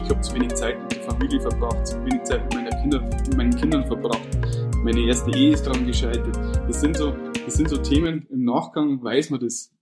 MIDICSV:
0, 0, Header, 1, 6, 480
1, 0, Start_track
1, 0, Tempo, 402685
1, 116, Time_signature, 4, 2, 24, 8
1, 9603, End_track
2, 0, Start_track
2, 0, Title_t, "Synth pluck"
2, 0, Program_c, 0, 84
2, 590, Note_on_c, 0, 73, 85
2, 1985, Note_off_c, 0, 73, 0
2, 2511, Note_on_c, 0, 77, 82
2, 2965, Note_off_c, 0, 77, 0
2, 2991, Note_on_c, 0, 79, 76
2, 3221, Note_off_c, 0, 79, 0
2, 3237, Note_on_c, 0, 77, 77
2, 3464, Note_off_c, 0, 77, 0
2, 4429, Note_on_c, 0, 75, 78
2, 5824, Note_off_c, 0, 75, 0
2, 6353, Note_on_c, 0, 73, 92
2, 7267, Note_off_c, 0, 73, 0
2, 8279, Note_on_c, 0, 72, 96
2, 9603, Note_off_c, 0, 72, 0
2, 9603, End_track
3, 0, Start_track
3, 0, Title_t, "Analog synth pad"
3, 0, Program_c, 1, 89
3, 0, Note_on_c, 1, 67, 76
3, 115, Note_on_c, 1, 58, 80
3, 115, Note_on_c, 1, 65, 77
3, 116, Note_on_c, 1, 73, 89
3, 3908, Note_off_c, 1, 67, 0
3, 3917, Note_off_c, 1, 65, 0
3, 3917, Note_off_c, 1, 73, 0
3, 3954, Note_on_c, 1, 49, 76
3, 3954, Note_on_c, 1, 68, 75
3, 3954, Note_on_c, 1, 70, 91
3, 7756, Note_off_c, 1, 49, 0
3, 7756, Note_off_c, 1, 68, 0
3, 7796, Note_on_c, 1, 63, 75
3, 7796, Note_on_c, 1, 67, 78
3, 9603, Note_off_c, 1, 58, 0
3, 9603, Note_off_c, 1, 63, 0
3, 9603, Note_off_c, 1, 67, 0
3, 9603, Note_off_c, 1, 70, 0
3, 9603, End_track
4, 0, Start_track
4, 0, Title_t, "Synth keys"
4, 0, Program_c, 2, 88
4, 113, Note_on_c, 2, 55, 95
4, 363, Note_on_c, 2, 58, 84
4, 586, Note_off_c, 2, 55, 0
4, 600, Note_on_c, 2, 55, 84
4, 826, Note_off_c, 2, 55, 0
4, 840, Note_on_c, 2, 55, 80
4, 1796, Note_on_c, 2, 67, 86
4, 1799, Note_off_c, 2, 58, 0
4, 2025, Note_off_c, 2, 55, 0
4, 2039, Note_on_c, 2, 55, 85
4, 2277, Note_on_c, 2, 58, 83
4, 2498, Note_off_c, 2, 55, 0
4, 2512, Note_on_c, 2, 55, 80
4, 2744, Note_off_c, 2, 55, 0
4, 2759, Note_on_c, 2, 55, 78
4, 3235, Note_off_c, 2, 67, 0
4, 3716, Note_off_c, 2, 58, 0
4, 3722, Note_on_c, 2, 67, 87
4, 3952, Note_on_c, 2, 60, 95
4, 3957, Note_off_c, 2, 55, 0
4, 3959, Note_off_c, 2, 67, 0
4, 4187, Note_on_c, 2, 61, 81
4, 4427, Note_off_c, 2, 60, 0
4, 4442, Note_on_c, 2, 60, 77
4, 4657, Note_off_c, 2, 60, 0
4, 4671, Note_on_c, 2, 60, 82
4, 5631, Note_off_c, 2, 61, 0
4, 5637, Note_on_c, 2, 84, 85
4, 5873, Note_on_c, 2, 58, 104
4, 6112, Note_on_c, 2, 61, 81
4, 6113, Note_off_c, 2, 60, 0
4, 6357, Note_on_c, 2, 56, 78
4, 7076, Note_off_c, 2, 84, 0
4, 7314, Note_off_c, 2, 58, 0
4, 7554, Note_off_c, 2, 61, 0
4, 7555, Note_on_c, 2, 72, 80
4, 7791, Note_on_c, 2, 60, 92
4, 7795, Note_off_c, 2, 72, 0
4, 7796, Note_off_c, 2, 56, 0
4, 8034, Note_on_c, 2, 63, 75
4, 8260, Note_off_c, 2, 60, 0
4, 8274, Note_on_c, 2, 60, 90
4, 8501, Note_off_c, 2, 60, 0
4, 8516, Note_on_c, 2, 60, 80
4, 9470, Note_on_c, 2, 72, 96
4, 9474, Note_off_c, 2, 63, 0
4, 9603, Note_off_c, 2, 60, 0
4, 9603, Note_off_c, 2, 72, 0
4, 9603, End_track
5, 0, Start_track
5, 0, Title_t, "808-style bass"
5, 0, Program_c, 3, 38
5, 115, Note_on_c, 3, 31, 113
5, 806, Note_off_c, 3, 31, 0
5, 1317, Note_on_c, 3, 31, 104
5, 1777, Note_off_c, 3, 31, 0
5, 1798, Note_on_c, 3, 31, 107
5, 2027, Note_off_c, 3, 31, 0
5, 2035, Note_on_c, 3, 31, 107
5, 2496, Note_off_c, 3, 31, 0
5, 2755, Note_on_c, 3, 31, 100
5, 2985, Note_off_c, 3, 31, 0
5, 3236, Note_on_c, 3, 31, 104
5, 3466, Note_off_c, 3, 31, 0
5, 3475, Note_on_c, 3, 31, 110
5, 3706, Note_off_c, 3, 31, 0
5, 3718, Note_on_c, 3, 31, 101
5, 3947, Note_off_c, 3, 31, 0
5, 3956, Note_on_c, 3, 34, 118
5, 4647, Note_off_c, 3, 34, 0
5, 5156, Note_on_c, 3, 46, 104
5, 5616, Note_off_c, 3, 46, 0
5, 5637, Note_on_c, 3, 34, 110
5, 5867, Note_off_c, 3, 34, 0
5, 5875, Note_on_c, 3, 34, 108
5, 6234, Note_on_c, 3, 46, 104
5, 6252, Note_off_c, 3, 34, 0
5, 6577, Note_off_c, 3, 46, 0
5, 6594, Note_on_c, 3, 34, 101
5, 7056, Note_off_c, 3, 34, 0
5, 7076, Note_on_c, 3, 34, 105
5, 7306, Note_off_c, 3, 34, 0
5, 7315, Note_on_c, 3, 34, 111
5, 7776, Note_off_c, 3, 34, 0
5, 7795, Note_on_c, 3, 36, 113
5, 8486, Note_off_c, 3, 36, 0
5, 8997, Note_on_c, 3, 36, 106
5, 9457, Note_off_c, 3, 36, 0
5, 9478, Note_on_c, 3, 36, 103
5, 9603, Note_off_c, 3, 36, 0
5, 9603, End_track
6, 0, Start_track
6, 0, Title_t, "Drums"
6, 114, Note_on_c, 9, 42, 72
6, 115, Note_on_c, 9, 36, 121
6, 233, Note_off_c, 9, 42, 0
6, 234, Note_off_c, 9, 36, 0
6, 355, Note_on_c, 9, 42, 76
6, 474, Note_off_c, 9, 42, 0
6, 480, Note_on_c, 9, 37, 93
6, 593, Note_on_c, 9, 42, 84
6, 599, Note_off_c, 9, 37, 0
6, 713, Note_off_c, 9, 42, 0
6, 1075, Note_on_c, 9, 42, 74
6, 1084, Note_on_c, 9, 38, 95
6, 1195, Note_off_c, 9, 42, 0
6, 1203, Note_off_c, 9, 38, 0
6, 1315, Note_on_c, 9, 42, 78
6, 1317, Note_on_c, 9, 36, 87
6, 1434, Note_off_c, 9, 42, 0
6, 1436, Note_off_c, 9, 36, 0
6, 1442, Note_on_c, 9, 37, 96
6, 1557, Note_on_c, 9, 42, 75
6, 1561, Note_off_c, 9, 37, 0
6, 1676, Note_off_c, 9, 42, 0
6, 1795, Note_on_c, 9, 42, 68
6, 1798, Note_on_c, 9, 36, 100
6, 1914, Note_off_c, 9, 42, 0
6, 1917, Note_off_c, 9, 36, 0
6, 2034, Note_on_c, 9, 42, 72
6, 2035, Note_on_c, 9, 36, 117
6, 2154, Note_off_c, 9, 36, 0
6, 2154, Note_off_c, 9, 42, 0
6, 2275, Note_on_c, 9, 42, 74
6, 2394, Note_off_c, 9, 42, 0
6, 2514, Note_on_c, 9, 42, 79
6, 2633, Note_off_c, 9, 42, 0
6, 2761, Note_on_c, 9, 37, 97
6, 2880, Note_off_c, 9, 37, 0
6, 2996, Note_on_c, 9, 42, 79
6, 3004, Note_on_c, 9, 38, 97
6, 3115, Note_off_c, 9, 42, 0
6, 3124, Note_off_c, 9, 38, 0
6, 3235, Note_on_c, 9, 42, 78
6, 3236, Note_on_c, 9, 36, 86
6, 3354, Note_off_c, 9, 42, 0
6, 3356, Note_off_c, 9, 36, 0
6, 3476, Note_on_c, 9, 42, 78
6, 3596, Note_off_c, 9, 42, 0
6, 3715, Note_on_c, 9, 42, 42
6, 3718, Note_on_c, 9, 36, 99
6, 3796, Note_off_c, 9, 42, 0
6, 3796, Note_on_c, 9, 42, 55
6, 3837, Note_off_c, 9, 36, 0
6, 3875, Note_off_c, 9, 42, 0
6, 3875, Note_on_c, 9, 42, 69
6, 3955, Note_off_c, 9, 42, 0
6, 3955, Note_on_c, 9, 36, 121
6, 3955, Note_on_c, 9, 42, 68
6, 4074, Note_off_c, 9, 36, 0
6, 4074, Note_off_c, 9, 42, 0
6, 4196, Note_on_c, 9, 42, 75
6, 4315, Note_off_c, 9, 42, 0
6, 4321, Note_on_c, 9, 37, 90
6, 4434, Note_on_c, 9, 42, 81
6, 4440, Note_off_c, 9, 37, 0
6, 4554, Note_off_c, 9, 42, 0
6, 4916, Note_on_c, 9, 42, 81
6, 4925, Note_on_c, 9, 38, 93
6, 5035, Note_off_c, 9, 42, 0
6, 5044, Note_off_c, 9, 38, 0
6, 5154, Note_on_c, 9, 42, 77
6, 5156, Note_on_c, 9, 36, 92
6, 5274, Note_off_c, 9, 42, 0
6, 5275, Note_off_c, 9, 36, 0
6, 5281, Note_on_c, 9, 37, 93
6, 5396, Note_on_c, 9, 42, 77
6, 5401, Note_off_c, 9, 37, 0
6, 5515, Note_off_c, 9, 42, 0
6, 5635, Note_on_c, 9, 42, 66
6, 5638, Note_on_c, 9, 36, 99
6, 5754, Note_off_c, 9, 42, 0
6, 5757, Note_off_c, 9, 36, 0
6, 5875, Note_on_c, 9, 36, 116
6, 5875, Note_on_c, 9, 42, 70
6, 5994, Note_off_c, 9, 36, 0
6, 5994, Note_off_c, 9, 42, 0
6, 6115, Note_on_c, 9, 42, 77
6, 6234, Note_off_c, 9, 42, 0
6, 6354, Note_on_c, 9, 42, 80
6, 6473, Note_off_c, 9, 42, 0
6, 6602, Note_on_c, 9, 37, 89
6, 6721, Note_off_c, 9, 37, 0
6, 6836, Note_on_c, 9, 42, 77
6, 6844, Note_on_c, 9, 38, 100
6, 6955, Note_off_c, 9, 42, 0
6, 6963, Note_off_c, 9, 38, 0
6, 7075, Note_on_c, 9, 42, 74
6, 7076, Note_on_c, 9, 36, 90
6, 7194, Note_off_c, 9, 42, 0
6, 7196, Note_off_c, 9, 36, 0
6, 7316, Note_on_c, 9, 42, 75
6, 7436, Note_off_c, 9, 42, 0
6, 7556, Note_on_c, 9, 42, 67
6, 7675, Note_off_c, 9, 42, 0
6, 7795, Note_on_c, 9, 36, 118
6, 7795, Note_on_c, 9, 42, 70
6, 7914, Note_off_c, 9, 42, 0
6, 7915, Note_off_c, 9, 36, 0
6, 8036, Note_on_c, 9, 42, 76
6, 8155, Note_off_c, 9, 42, 0
6, 8161, Note_on_c, 9, 37, 95
6, 8274, Note_on_c, 9, 42, 78
6, 8280, Note_off_c, 9, 37, 0
6, 8393, Note_off_c, 9, 42, 0
6, 8755, Note_on_c, 9, 42, 79
6, 8764, Note_on_c, 9, 38, 95
6, 8875, Note_off_c, 9, 42, 0
6, 8883, Note_off_c, 9, 38, 0
6, 8995, Note_on_c, 9, 42, 77
6, 8997, Note_on_c, 9, 36, 91
6, 9114, Note_off_c, 9, 42, 0
6, 9116, Note_off_c, 9, 36, 0
6, 9122, Note_on_c, 9, 37, 93
6, 9237, Note_on_c, 9, 42, 75
6, 9241, Note_off_c, 9, 37, 0
6, 9356, Note_off_c, 9, 42, 0
6, 9475, Note_on_c, 9, 42, 67
6, 9478, Note_on_c, 9, 36, 95
6, 9594, Note_off_c, 9, 42, 0
6, 9597, Note_off_c, 9, 36, 0
6, 9603, End_track
0, 0, End_of_file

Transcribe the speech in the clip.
ich habe zu wenig Zeit mit der Familie verbracht, zu wenig Zeit mit, meiner Kinder, mit meinen Kindern verbracht, meine erste Ehe ist daran gescheitert. Das sind so, das sind so Themen, im Nachgang weiß man das.